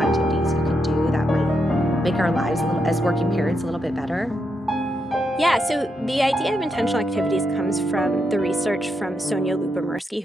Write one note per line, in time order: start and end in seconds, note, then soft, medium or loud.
0.01 3.40 D#1 medium
0.01 3.40 D#2 medium
0.01 2.97 G4 medium
0.01 2.97 A#4 medium
0.01 2.34 G5 medium
0.23 0.65 A#2 soft
0.45 0.86 D#3 medium
0.66 1.06 A#2 soft
0.87 1.27 D#3 soft
1.08 1.68 A#2 soft
1.29 2.12 D#3 medium
1.29 1.48 C#5 medium
1.49 3.19 G3 soft
1.49 1.69 D#5 medium
1.70 3.40 A#1 soft
1.70 1.91 A#2 medium
1.70 2.10 F5 medium
1.93 2.34 A#2 soft
2.13 2.56 D#3 soft
2.13 2.34 F5 medium
2.35 2.79 A#2 soft
2.35 2.56 G5 medium
2.58 3.01 D#3 soft
2.58 2.99 G5 medium
2.80 3.43 A#2 soft
3.02 3.44 D#3 soft
3.02 3.42 F5 medium
3.24 3.44 G3 soft
3.45 6.74 F2 soft
3.87 5.51 C3 soft
4.30 5.93 G#3 soft
4.68 6.34 C4 soft
4.68 5.13 G#5 medium
5.11 6.75 C5 medium
5.11 5.56 G5 medium
5.52 6.38 F5 medium
5.98 6.76 C3 soft
6.33 6.77 G#5 medium
6.73 7.18 F5 medium
6.78 9.99 G2 medium
6.78 8.37 B4 medium
7.15 8.79 D3 soft
7.15 7.96 E5 medium
7.60 9.19 F3 soft
7.97 8.37 D5 medium
8.02 9.61 B3 soft
8.39 9.99 F4 soft
8.39 9.59 B4 medium
9.24 9.99 D3 soft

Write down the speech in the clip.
activities you can do that might make our lives a little, as working parents, a little bit better? Yeah, so the idea of intentional activities comes from the research from Sonja Lyubomirsky,